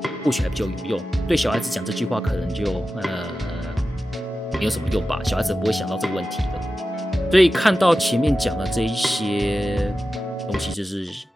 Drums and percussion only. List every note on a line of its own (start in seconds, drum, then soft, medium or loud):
0.02 cross-stick loud
0.02 shaker medium
0.24 shaker soft
0.39 kick loud
0.39 closed hi-hat medium
0.39 shaker soft
0.62 shaker soft
0.78 shaker medium
0.98 shaker medium
1.13 kick loud
1.13 closed hi-hat medium
1.13 shaker medium
1.52 cross-stick medium
1.52 shaker medium
1.74 shaker soft
1.91 closed hi-hat medium
1.91 shaker medium
2.27 kick loud
2.27 shaker medium
2.50 shaker soft
2.66 closed hi-hat medium
2.66 shaker medium
2.87 shaker soft
3.02 cross-stick loud
3.02 shaker medium
3.24 shaker soft
3.40 closed hi-hat medium
3.40 shaker soft
3.62 shaker soft
3.77 kick medium
3.77 shaker medium
3.98 shaker medium
4.13 closed hi-hat medium
4.13 shaker medium
4.52 cross-stick loud
4.52 shaker medium
4.74 shaker soft
4.88 kick medium
4.88 closed hi-hat medium
4.88 shaker medium
5.27 kick loud
5.27 shaker medium
5.50 shaker soft
5.65 closed hi-hat medium
5.65 shaker medium
5.87 shaker medium
6.01 cross-stick loud
6.01 shaker medium
6.23 shaker soft
6.39 kick medium
6.39 closed hi-hat medium
6.39 shaker soft
6.62 shaker soft
6.78 shaker medium
6.98 shaker medium
7.13 kick medium
7.13 closed hi-hat medium
7.13 shaker soft
7.52 cross-stick loud
7.52 shaker medium
7.74 shaker soft
7.92 closed hi-hat medium
7.92 shaker medium
8.27 kick loud
8.27 shaker medium
8.50 shaker soft
8.66 closed hi-hat medium
8.66 shaker medium
8.87 shaker medium
9.02 cross-stick loud
9.02 shaker medium
9.24 shaker medium
9.39 closed hi-hat medium
9.39 shaker soft
9.62 shaker soft
9.77 kick medium
9.77 shaker medium
9.98 shaker medium
10.13 closed hi-hat medium
10.13 shaker medium
10.39 shaker medium
10.52 cross-stick loud
10.52 shaker medium